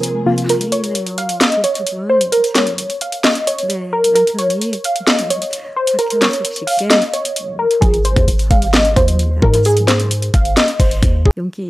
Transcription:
Already playing: C3 F3 A#3 C4 F4 G#4 A#4
0.03 closed hi-hat
0.26 C3 F3 A#3 C4 F4
0.38 closed hi-hat
0.49 A#4, closed hi-hat
0.61 closed hi-hat
0.72 C#5, closed hi-hat
0.84 closed hi-hat
0.95 closed hi-hat
1.07 closed hi-hat
1.18 F5, closed hi-hat
1.29 closed hi-hat
1.41 D#5, snare, clap, closed hi-hat
1.52 closed hi-hat
1.64 C#5, closed hi-hat
1.75 closed hi-hat
1.87 closed hi-hat
2.10 C5
2.21 closed hi-hat
2.32 A#4, closed hi-hat
2.44 closed hi-hat
2.55 C#5, snare, clap, closed hi-hat
2.67 closed hi-hat
2.78 closed hi-hat
2.90 closed hi-hat
3.01 F5, closed hi-hat
3.12 closed hi-hat
3.24 D#5, snare, clap, closed hi-hat
3.35 closed hi-hat
3.47 C#5, closed hi-hat
3.59 closed hi-hat
3.70 closed hi-hat
3.93 A#4
4.04 closed hi-hat
4.15 A#4, closed hi-hat
4.27 closed hi-hat
4.39 C#5, closed hi-hat
4.50 closed hi-hat
4.62 closed hi-hat
4.73 closed hi-hat
4.84 F5, closed hi-hat
4.96 closed hi-hat
5.07 D#5, snare, clap, closed hi-hat
5.19 closed hi-hat
5.30 C#5, closed hi-hat
5.42 closed hi-hat
5.53 closed hi-hat
5.76 C5
5.87 closed hi-hat
5.99 A#4, closed hi-hat
6.10 closed hi-hat
6.22 C#5, snare, clap, closed hi-hat
6.33 closed hi-hat
6.45 closed hi-hat
6.56 closed hi-hat
6.67 F5, open hi-hat
6.79 closed hi-hat
6.90 D#5, snare, clap, closed hi-hat
7.02 closed hi-hat
7.13 C#5, closed hi-hat
7.25 closed hi-hat
7.36 closed hi-hat
7.59 A#4
7.71 closed hi-hat
7.81 G#1 G#4, kick, closed hi-hat
7.94 closed hi-hat
8.05 C5, closed hi-hat
8.16 D#2, kick, closed hi-hat
8.28 G#1, closed hi-hat
8.39 closed hi-hat
8.51 G#1 F5, kick, closed hi-hat
8.62 closed hi-hat
8.73 D#5, snare, clap, closed hi-hat
8.85 closed hi-hat
8.96 D#2 C5, kick, closed hi-hat
9.08 closed hi-hat
9.19 closed hi-hat
9.42 G#2 A#4, kick
9.54 closed hi-hat
9.65 G#4, closed hi-hat
9.77 closed hi-hat
9.87 C5, snare, clap, closed hi-hat
10.00 closed hi-hat
10.11 closed hi-hat
10.22 closed hi-hat
10.34 G#1 F5, kick, closed hi-hat
10.45 closed hi-hat
10.57 D#5, snare, clap, closed hi-hat
10.68 closed hi-hat
10.80 G#1 C5, kick, closed hi-hat
10.91 closed hi-hat
11.03 D#2, kick, closed hi-hat
11.26 G#1 G#4, kick

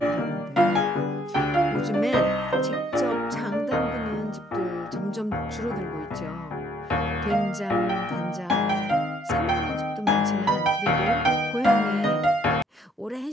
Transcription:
Already playing: A#1 A#2 D5
0.00 D4
0.17 D#3 G3 A#3
0.56 G1 G2 F4 F5
0.75 G#4 G#5
0.95 D3 G3 B3
1.34 D2 D3 G4 G5
1.54 F4 F5
1.74 D3 G3 B3
1.94 D4 D5
2.13 C2 C3 D#4 C5 D#5
2.53 D#3 G3 C4 C5
2.73 D#4 D#5
2.93 A#1 A#2 D4 D5
3.11 A#3 A#4
3.32 D3 G#3 A#3
3.52 D4 D5
3.71 D#1 D#2 D#4 A#4 D#5
4.12 D#3 G3 A#3
4.51 A#1 A#2
4.92 D#3 G3 A#3
5.31 D#1 D#2
5.70 D1 D2
6.11 C2
6.51 D1 D2
6.90 D#1 D#2
7.30 D#3 A#3 D#4 F5
7.70 A#1 A#2
7.89 G5
8.10 D#3 A#3 D#4
8.50 G#1 G#2 G#5
8.69 G5
8.89 D#3 C4 D#4 F5
9.29 D#1 D#2
9.49 G5
9.68 D#3 C4 D#4
10.07 G#1 G#2 G#5
10.47 D#3 B3 D#4 B5
10.66 G5
10.86 D#1 D#2
11.06 F5
11.25 D#3 B3 D#4 G5
11.64 G#1 G#2 F5
12.04 D#3 B3 D#4 D#5
12.24 F5
12.44 D#1 D#2

